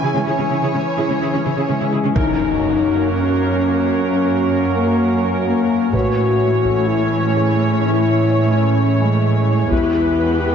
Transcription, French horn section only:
1.68 G#3
2.16 D#4
3.10 C#4
4.04 C#4
4.76 A#3
5.46 A#3
5.93 F#4
6.87 E4
7.82 E4
8.52 C#4
9.71 E4
10.42 G4

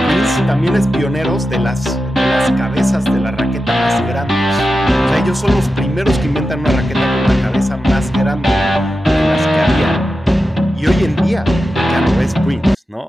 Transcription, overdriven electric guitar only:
0.09 C3 G3 C4
0.38 C3 G3
0.68 C3 G3
0.94 C3 G3
1.25 C3 G3
1.54 C3 G3
1.86 C3 G3
2.16 C3 G3 C4
2.47 C3 G3
2.77 C3 G3
3.06 C3 G3
3.39 C3 G3
3.67 A#2 F3 A#3
3.99 A#2 F3
4.30 G3 D4 G4
4.59 G3 D4 G4
4.87 C3 G3 C4
5.18 C3 G3
5.48 C3 G3
5.78 C3 G3
6.06 C3 G3
6.36 C3 G3
6.66 C3 G3
6.96 C3 G3 C4
7.25 C3 G3
7.54 C3 G3
7.85 C3 G3
8.14 C3 G3
8.44 G3 D4 G4
8.75 G3 D4
9.05 D#3 A#3 D#4
9.34 D#3 A#3 D#4
9.63 E3 G3 B3
9.95 E3 G3
10.27 E3 G3
10.57 E3 G3
10.88 E3 G3
11.17 E3 G3
11.46 E3 G3
11.76 E3 G3 B3
12.06 E3 G3
12.36 E3 G3
12.64 E3 G3

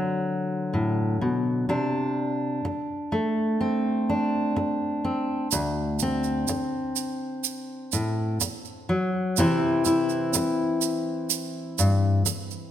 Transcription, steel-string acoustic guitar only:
Already playing: D3 F#3 C4
0.74 A2
1.21 B2
1.69 C3 D4
2.65 muted steel-string acoustic guitar stroke
3.12 A3
3.61 C4
4.10 D4
4.56 muted steel-string acoustic guitar stroke
5.04 C4
5.52 D2
6.02 C4
6.49 muted steel-string acoustic guitar stroke
7.93 A2
8.41 muted steel-string acoustic guitar stroke
8.89 F#3
9.38 C3 E3 C4 E4
9.86 E4
10.35 muted steel-string acoustic guitar stroke
11.79 G2
12.26 muted steel-string acoustic guitar stroke

